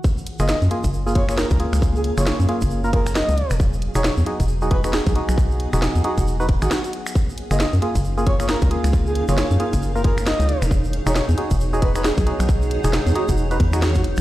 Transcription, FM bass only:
X:1
M:4/4
L:1/16
Q:"Swing 16ths" 1/4=135
K:F#
V:1 name="FM bass" clef=bass
z3 F,,, z F,, z F,,,6 C,, z C,,- | C,,3 F,,, z F,, z F,,,6 C,, z =E,,,- | =E,,,3 E,,, z =E,, z E,,,6 B,,, z B,,,- | B,,,3 =E,,, z =E,, z E,,,3 E,,, G,,, z4 |
z3 F,,, z F,, z F,,,6 C,, z C,,- | C,,3 F,,, z F,, z F,,,6 C,, z =E,,,- | =E,,,3 E,,, z =E,, z E,,,6 B,,, z B,,,- | B,,,3 =E,,, z =E,, z E,,,3 E,,4 E,,, z |]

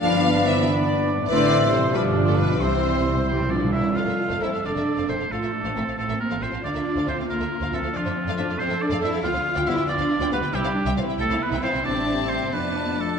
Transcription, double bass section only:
X:1
M:6/8
L:1/16
Q:3/8=91
K:C
V:1 name="Double bass section" clef=bass
G,,,12 | A,,,6 G,,,6 | C,,8- C,,2 z2 | [K:F] F,,, F,,, z F,,, F,,, F,,, F,,, F,,, z F,,, F,,, F,,, |
A,,, A,,, z A,,, A,,, A,,, A,,, A,,, z A,,, A,,, A,,, | D,, D,, z D,, D,, D,, D,, D,, z D,, D,, D,, | F,, F,, z F,, F,, F,, F,, F,, z F,, F,, F,, | [K:C] D,, D,, z D,, D,, D,, D,, D,, z D,, D,, D,, |
C,, C,, z C,, C,, C,, C,, C,, z C,, C,, C,, | A,,,6 F,,,6 |]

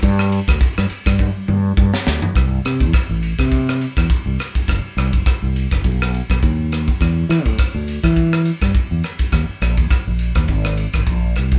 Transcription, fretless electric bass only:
X:1
M:4/4
L:1/16
Q:"Swing 16ths" 1/4=103
K:Gdor
V:1 name="Fretless electric bass" clef=bass
G,,3 D,, z G,, z G,,2 z G,,2 G,, z D,, z | [K:Bphr] C,,2 C, E,, z A,,,2 C,4 E,, z C,, z2 | F,,, z C,, F,,, z C,,2 F,,, B,,,3 B,,, ^D,,4 | E,,2 E, A,, z D,,2 E,4 G,, z E,, z2 |
_E,, z _B,,, E,, z B,,,2 E,, _A,,,3 A,,, B,,,2 C,,2 |]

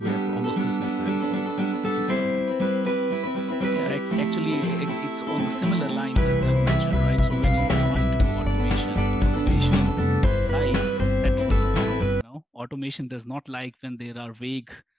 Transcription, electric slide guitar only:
X:1
M:4/4
L:1/8
Q:"Swing 16ths" 1/4=118
K:C
V:1 name="Electric slide guitar"
G4- G z2 A | c3 B3 B G- | G4- G z3 | B c e e e f e e- |
e d2 d2 z2 A | c B B c2 A2 B |]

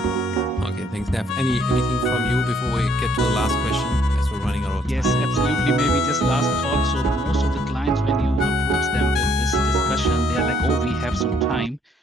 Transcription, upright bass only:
X:1
M:4/4
L:1/16
Q:"Swing 16ths" 1/4=144
K:B
V:1 name="Upright bass" clef=bass
F,,3 D,, z F,,4 F,, F,,4 =C,,2 | B,,,3 G,,, z B,,,4 B,,, B,,,4 B,,,2 | C,,3 B,,, z C,,4 C,, C,,4 C,,2 | B,,,3 G,,, z B,,,3 E,,3 B,,,3 E,,2 |
C,,3 A,,, z C,,3 C,,3 G,,,3 C,,2 | C,,3 D,, z C,,3 C,,3 C,,3 C,,2 | D,,3 C,, z D,,3 D,,2 F,,2 D,,2 C,,2 |]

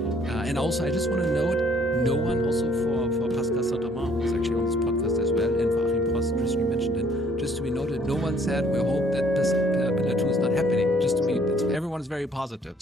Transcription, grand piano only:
X:1
M:4/4
L:1/16
Q:1/4=62
K:Ebdor
V:1 name="Grand piano"
E,, G B, G B G B, G B,, G B, G B G B, G | E,, F B, F A F B, F E,, C B, F A F B, F | D,, E G, E A E G, E A,, E G, E A E G, E |]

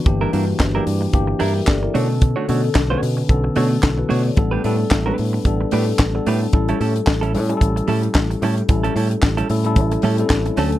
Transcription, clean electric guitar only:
X:1
M:4/4
L:1/16
Q:"Swing 16ths" 1/4=111
K:Amix
V:1 name="Clean electric guitar"
z [G,DE_B] [G,DEB] z2 [G,DEB] z4 [G,DEB] z3 [A,DFc] z | z [A,DFc] [A,DFc] z2 [A,DFc] z4 [A,DFc] z3 [A,DFc] z | z [A,DGB] [A,DGB] z2 [A,DGB] z4 [A,DGB] z3 [A,DGB] z | z [G,CEA] [G,CEA] z2 [G,CEA] z4 [G,CEA] z3 [G,CEA] z |
z [G,CEA] [G,CEA] z2 [G,CEA] z4 [G,CEA] z3 [A,CFA] z |]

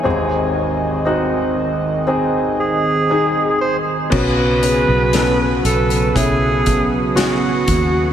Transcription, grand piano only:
X:1
M:4/4
L:1/8
Q:1/4=59
K:Bmix
V:1 name="Grand piano"
[^B,DG]2 [B,DF]2 [B,DG]2 [B,DG]2 | [B,CF] [B,CG] [B,CA]2 [B,CE]2 [B,CF]2 |]
V:2 name="Grand piano" clef=bass
[G,,,D,,]8 | z8 |]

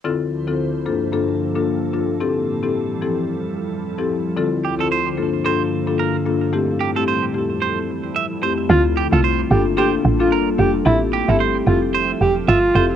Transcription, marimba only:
X:1
M:4/4
L:1/16
Q:"Swing 16ths" 1/4=111
K:Dm
V:1 name="Marimba"
[D,CEFA]2 z [D,CEFA] z2 [G,,B,DFA]2 [G,,B,DFA]3 [G,,B,DFA] z2 [G,,B,DFA]2 | [CEGA]3 [CEGA] z2 [F,CEGA]2 z4 z [F,CEGA] z2 | [D,CEFA]2 z [D,CEFA] z2 [G,,B,DFA]2 [G,,B,DFA]3 [G,,B,DFA] z2 [G,,B,DFA]2 | [A,CEG]3 [A,CEG] z2 [F,,A,CEG]2 z6 [F,,A,CEG]2 |
[A,CEF]2 z [A,CEF] z2 [B,DFA]2 [B,DFA]3 [B,DFA] z2 [B,DFA]2 | [CEGA]3 [CEGA] z2 [CEGA]2 z6 [CEGA]2 |]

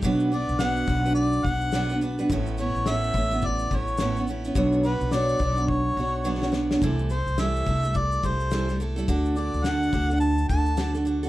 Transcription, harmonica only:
X:1
M:4/4
L:1/8
Q:"Swing 16ths" 1/4=106
K:Bm
V:1 name="Harmonica"
z d f2 d f2 z | z c e2 d c2 z | z B d2 c3 z | z =c e2 d c2 z |
z d f2 a a2 z |]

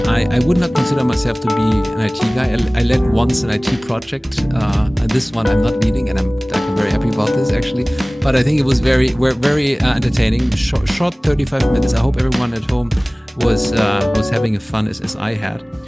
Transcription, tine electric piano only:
X:1
M:4/4
L:1/16
Q:"Swing 16ths" 1/4=83
K:Bm
V:1 name="Tine electric piano"
[DB]4 [DA]4 [DA]4 [A,F]4 | G6 z8 [DB]2- | [DB]4 [CA]4 [DB]8- | [DB]12 z4 |
z12 [FB] [Ad] [Fc] [FB] |]
V:2 name="Tine electric piano"
[E,A,B,]6 z8 z2 | [E,G,B,]2 z6 [E,_B,D]6 z2 | z6 [D,A,C]8- [D,A,C]2- | [D,A,C]6 [D,A,C]6 z4 |
[A,CDFB]2 z8 [A,CDFB]6 |]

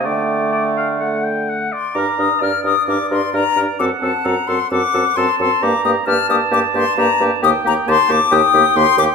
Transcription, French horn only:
X:1
M:4/4
L:1/8
Q:1/4=131
K:Gm
V:1 name="French horn"
A,4 A,3 z | D D D D D D D D | C C C C C C C C | B, B, B, B, B, B, B, B, |
B, B, B, B, B, B, B, B, |]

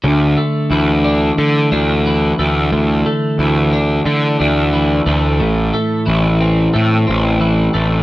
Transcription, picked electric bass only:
X:1
M:4/4
L:1/8
Q:1/4=90
K:Ddor
V:1 name="Picked electric bass" clef=bass
D,, z D,,2 D, D,,2 D,, | D,, z D,,2 D, D,,2 D,, | A,,, z A,,,2 A,, A,,,2 A,,, |]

